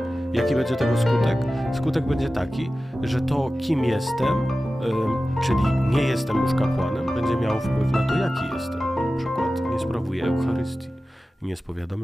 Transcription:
grand piano
Already playing: F2
0.36 F3 A3 F4 A4 D5
0.65 C5
0.73 E5
0.80 A#2 F3 A#3 D4 D5
0.94 C5
1.06 A#4
1.13 C5
1.20 C2 C3 G3 C4 G4 D5
1.48 E5
1.57 G5
1.64 F1 F2 C5 F5
2.06 C1 C2
2.51 C3 A3 C4
2.93 F1 F2
3.36 F2
3.78 C3 A3 C4 A4 A5
4.07 A#4 A#5
4.22 C2 C5 C6
4.49 D5 D6
4.63 C3 A3 C4
4.92 C5 C6
5.05 F1 F2 C5 C6
5.36 A#4 A#5
5.50 C1 C2 C6
5.64 E5 E6
5.93 C3 A#3 E4 D5 D6
6.30 C6
6.34 F1 F2 C5 C6
6.64 D5 D6
6.78 F2 C5 C6
7.08 D5 D6
7.22 C3 A3 F4 C5 C6
7.50 D5 D6
7.64 C2
7.94 E5 E6
8.08 C3 A3 F4 F5 F6
8.37 E5 E6
8.51 F2 D5 D6
8.80 C5 C6
8.96 C3 A#3 E4 A#4 A#5
9.26 C5 C6
9.37 F2 A#4 A#5
9.65 C5 C6
9.80 C3 A#3 E4
10.21 F2 C3 A3 C4 F4 A4 F6

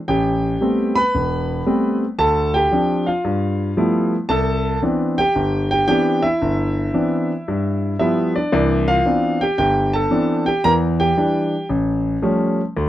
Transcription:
grand piano
0.08 A1 G4 G5
0.61 G3 A3 B3 C4
0.95 B4 B5
1.15 E1
1.67 G3 A3 B3 C4
2.19 D2 A4 A5
2.54 G4 G5
2.71 F3 C4 D4
3.06 F4 F5
3.25 G2
3.77 F3 G3 A3 B3 E4
4.29 C2 A4 A5
4.82 E3 B3 C4 D4
5.18 G4 G5
5.35 G1
5.71 G4 G5
5.88 E3 B3 C4 D4 G4 G5
6.22 E4 E5
6.42 G1
6.94 E3 B3 C4 D4
7.48 G2
7.99 F3 G3 B3 E4 E5
8.36 D4 D5
8.52 C2 E3 D4 D5
8.88 F4 F5
9.05 E3 B3 C4 D4
9.41 G4 G5
9.58 G1 G4 G5
9.93 A4 A5
10.11 E3 B3 C4 D4
10.46 G4 G5
10.64 E2 E3 A#4 A#5
11.00 G4 G5
11.17 E3 G3 D4
11.69 A1
12.22 F3 G3 A3 C#4
12.77 D2

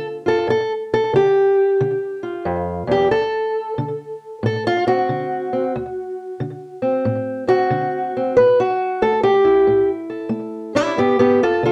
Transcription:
steel-string acoustic guitar
Already playing: D3 B3 F4
0.26 F4 A4
0.47 G2 A4
0.94 A4
1.13 D3 G4
1.81 D3
2.23 F4
2.45 F2
2.87 E2
2.91 G4
3.11 D2 A4
3.78 D3
4.43 A2 A4
4.67 F4
4.87 C4 F#4
5.09 D3
5.53 C4
5.76 D2
6.40 D3
6.82 C4
7.05 A2
7.47 C4 F#4
7.70 D3
8.17 C4
8.37 A2 B4
8.60 F#4
9.02 A3 A4
9.23 G4
9.45 E4
9.67 A2
10.10 A4
10.29 A3
10.75 C#4 E4 G4
10.97 G2 B3 G4
11.19 B3 G4
11.43 F4 A4
11.63 D3 F4 A4

